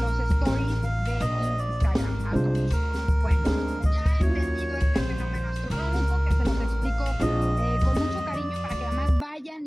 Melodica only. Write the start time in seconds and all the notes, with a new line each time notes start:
Already playing: A#4
0.46 A#4
0.84 F5
1.21 D#5
1.59 D5
1.97 A#4
2.35 C5
2.72 A#4
3.80 F5
3.85 D#5
4.23 C#5
4.97 C5
5.71 A#4
6.47 A#4
6.85 F5
7.22 D#5
8.34 D5